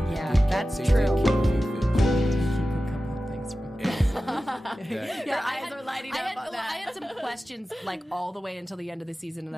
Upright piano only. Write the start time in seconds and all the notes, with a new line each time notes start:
Already playing: E3 B3 D4 G4
0.54 B4 D5
0.89 G4 B4
1.09 E4 G4
1.24 A#2 G#3 C#4 C5
1.95 A2 G3
2.01 C4 B4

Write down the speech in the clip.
They Yeah, did keep, that's they true. did keep a few things from us. They did keep a couple of things from us. And that- Your eyes are lighting I up had, on well, that. I had some questions like all the way until the end of the season, and